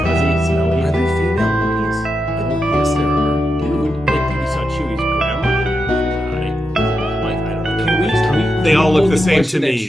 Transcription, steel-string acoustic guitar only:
\new Staff \with { instrumentName = "Steel-string acoustic guitar" } { \time 3/4 \key a \dorian \tempo 4 = 133 << { <e g b g'>8 b8 g8 b8 g'8 b8 | <a c' e'>8 a2 e'8 | <d' fis'>8 d'2~ d'8 | <g c' e'>8 g2 e'8 |
<g b g'>8 g8 <b dis' fis'>8 b4. | <a cis' fis'>8 a2 fis'8 | <a cis' fis'>8 a2 fis'8 | } \\ { e,2. | a,4 e4 e4 | d4 a4 e8 d8 | c4 e4 e4 |
b,4 b,4 dis4 | a,4 e4 e4 | a,4 fis4 fis4 | } >> }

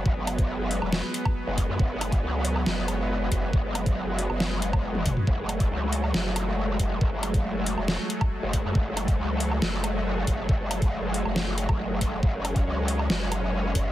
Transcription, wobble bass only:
\new Staff \with { instrumentName = "Wobble bass" } { \clef bass \time 4/4 \key fis \minor \tempo 4 = 138 fis,,16 fis,,4. e,,8 r4 fis,,8 fis,16 | fis,,4 cis,4 fis,,4. fis,,8 | fis,,16 fis,,4. fis,,2 r16 | fis,,4 cis,4 fis,,4. fis,,8 |
fis,,16 fis,,4. e,,8 r4 fis,,8 fis,16 | fis,,4 cis,4 fis,,4. fis,,8 | fis,,16 fis,,4. fis,,4 fis,,8. fis,,8 | fis,,4 cis,4 fis,,4. fis,,8 | }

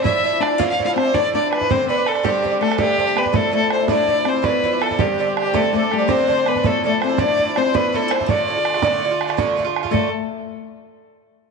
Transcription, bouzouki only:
\new Staff \with { instrumentName = "Bouzouki" } { \time 9/8 \key d \dorian \tempo 4. = 109 <a, f d' e'>8 <a, f d' e'>16 <f d' e'>8 <f d' e'>16 <a, f d' e'>8 <a, f d' e'>16 <f d' e'>8 <f d' e'>16 <a, f d' e'>8 <a, f d' e'>16 <f d' e'>8 <f d' e'>16 | <g, d c' d'>8 <g, d c' d'>16 <d c' d'>8 <d c' d'>16 <g, d c' d'>8 <g, d c' d'>16 <d c' d'>8 <d c' d'>16 <g, d c' d'>8 <g, d c' d'>16 <d c' d'>8 <d c' d'>16 | <a, f d' e'>8 <a, f d' e'>16 <f d' e'>8 <f d' e'>16 <a, f d' e'>8 <a, f d' e'>16 <f d' e'>8 <f d' e'>16 <a, f d' e'>8 <a, f d' e'>16 <f d' e'>8 <f d' e'>16 | <g, d c' d'>8 <g, d c' d'>16 <d c' d'>8 <d c' d'>16 <g, d c' d'>8 <g, d c' d'>16 <d c' d'>8 <d c' d'>16 <g, d c' d'>8 <g, d c' d'>16 <d c' d'>8 <d c' d'>16 |
<a, f d' e'>8 <a, f d' e'>16 <f d' e'>8 <f d' e'>16 <a, f d' e'>8 <a, f d' e'>16 <f d' e'>8 <f d' e'>16 <a, f d' e'>8 <a, f d' e'>16 <f d' e'>8 <f d' e'>16 | <a, d a f'>8 <a, d a f'>16 <d a f'>8 <d a f'>16 <a, d a f'>8 <a, d a f'>16 <d a f'>8 <d a f'>16 <a, d a f'>8 <a, d a f'>16 <d a f'>8 <d a f'>16 | <a, d a f'>8 r1 | }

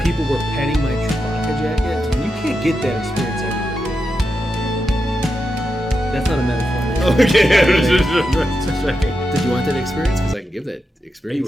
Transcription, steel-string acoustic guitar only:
\new Staff \with { instrumentName = "Steel-string acoustic guitar" } { \time 6/8 \key e \major \tempo 4. = 58 a,8 e'8 a'8 a8 e'8 a'8 | gis,8 e'8 b'8 fis8 e'8 b'8 | a8 a'8 cis''8 b8 a'8 cis''8 | b,8 e'8 gis'8 b,8 dis'8 fis'8 |
fis,8 cis'8 a'8 fis8 cis'8 a'8 | }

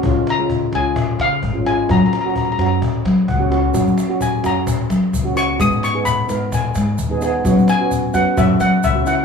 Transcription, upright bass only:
\new Staff \with { instrumentName = "Upright bass" } { \clef bass \time 4/4 \key fis \mixolydian \tempo 4 = 130 cis,16 cis4~ cis16 cis,8 r8 cis8 gis,,4 | fis,16 fis4~ fis16 fis,8 r8 fis8 cis,4 | fis,16 fis4~ fis16 fis,8 r8 fis8 cis,4 | gis,16 gis,4~ gis,16 gis,8 r8 gis,8 dis,4 |
fis,16 fis4~ fis16 fis,16 r16 fis,8 fis8 cis,4 | }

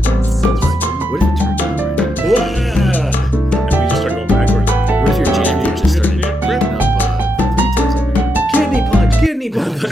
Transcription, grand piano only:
\new Staff \with { instrumentName = "Grand piano" } { \time 4/4 \key a \minor \tempo 4 = 155 << { r4 d'''8 b''8 c'''8 b''8 a''8 g''8 | f''8 d''8 c''8 e''8 f''8 r4. | r4 <a' d'' e'' a''>8 <g' d'' e'' g''>8 <e' a' c'' e''>8 <f' f''>8 <g' d'' e'' g''>4 | <b' fis'' g'' b''>8 <a' e'' fis'' a''>8 <fis' b' cis'' fis''>8 <g' cis'' e'' g''>8 <a' e'' fis'' a''>4 r4 |
d''8 fis''8 e''8 g''8 fis''8 g''8 a''8 bes''8 | a''8 cis''8 fis''8 a''8 gis''8 g''8 f''8 e''8 | } \\ { <g b c'>1 | <f c' e'>4. r8 <f a b e'>4. r8 | r8 <a d' e'>8 r2 <a d' e'>8 r8 | r4. <g b cis' fis'>4. r4 |
r8 <fis b e'>2.~ <fis b e'>8 | <a cis' d'>4. r8 <gis bis d'>2 | } >> }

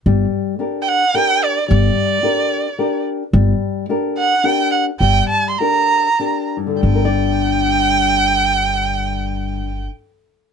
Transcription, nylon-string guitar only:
\new Staff \with { instrumentName = "Nylon-string guitar" } { \time 3/4 \key g \minor \tempo 4 = 105 g4 <d' g' bes'>4 <d' g' bes'>4 | g4 <d' g' bes'>4 <d' g' bes'>4 | g4 <d' g' bes'>4 <d' g' bes'>4 | g4 <d' g' bes'>4 <d' g' bes'>4 |
<g, d g d' bes' d''>2.~ | <g, d g d' bes' d''>2. | }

